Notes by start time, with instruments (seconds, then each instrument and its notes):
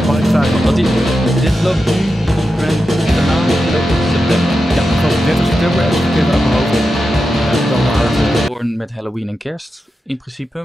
0.01 fingered electric bass F1, overdriven electric guitar F3 A3, snare
0.12 snare
0.22 fingered electric bass F1, overdriven electric guitar F3 A3, snare
0.42 fingered electric bass F1, overdriven electric guitar F3 A3 C4, snare
0.53 snare
0.64 fingered electric bass F1, overdriven electric guitar F3 A3, kick, snare
0.83 fingered electric bass B1, overdriven electric guitar F3 A3 C4, snare
0.96 snare
1.04 fingered electric bass C2, overdriven electric guitar C3 G3 C4, snare
1.25 fingered electric bass C2, overdriven electric guitar C3 G3, snare
1.37 snare
1.46 fingered electric bass A1, kick, crash
1.66 crash
1.77 kick
1.86 fingered electric bass A1, snare, crash
2.06 fingered electric bass A1, crash
2.28 fingered electric bass A1, kick, snare
2.38 snare
2.58 snare
2.68 fingered electric bass A1, snare
2.88 fingered electric bass A1, snare
2.98 snare
3.06 fingered electric bass F1, overdriven electric guitar F3 A3 C4 F4, kick, crash
3.28 overdriven electric guitar F3 A3 C4 F4, kick, crash
3.48 fingered electric bass F1, overdriven electric guitar F3 A3 C4 F4, snare, crash
3.69 fingered electric bass F1, overdriven electric guitar F3 A3 C4 F4, crash
3.89 fingered electric bass F1, overdriven electric guitar F3 A3 C4 F4, kick, crash
4.09 fingered electric bass F1, overdriven electric guitar F3 A3 C4 F4, crash
4.29 fingered electric bass F2, overdriven electric guitar F3 A3 C4 F4, snare, crash
4.49 fingered electric bass D2, overdriven electric guitar F3 A3 C4 F4, crash
4.69 fingered electric bass F1, overdriven electric guitar F3 A3 C4 F4, kick, crash
4.90 fingered electric bass F1, overdriven electric guitar F3 A3 C4 F4, kick, crash
5.09 fingered electric bass F1, overdriven electric guitar F3 A3 C4 F4, snare, crash
5.29 fingered electric bass C2, overdriven electric guitar F3 A3 C4 F4, crash
5.50 fingered electric bass F2, overdriven electric guitar F3 A3 C4 F4, kick, crash
5.71 fingered electric bass F1, overdriven electric guitar F3 A3 C4 F4, crash
5.91 fingered electric bass F1, overdriven electric guitar F3 A3 C4 F4, snare, crash
6.13 fingered electric bass E2, overdriven electric guitar F3 A3 C4 F4, crash
6.32 fingered electric bass D2, overdriven electric guitar D3 A3 D4 F4, kick, crash
6.52 overdriven electric guitar D3 A3 D4 F4, kick, crash
6.72 fingered electric bass D2, overdriven electric guitar D3 A3 D4 F4, snare, crash
6.93 fingered electric bass D2, overdriven electric guitar D3 A3 D4 F4, crash
7.13 fingered electric bass D2, overdriven electric guitar D3 A3 D4 F4, kick, crash
7.33 fingered electric bass D2, overdriven electric guitar D3 A3 D4 F4, crash
7.53 overdriven electric guitar D3 A3 D4 F4, fingered electric bass D3, snare, crash
7.74 fingered electric bass C2, overdriven electric guitar D3 A3 D4 F4, crash
7.94 fingered electric bass D2, overdriven electric guitar D3 A3 D4 F4, kick, crash
8.14 fingered electric bass D2, overdriven electric guitar D3 A3 D4 F4, kick, crash
8.35 fingered electric bass D2, overdriven electric guitar D3 A3 D4 F4, snare, crash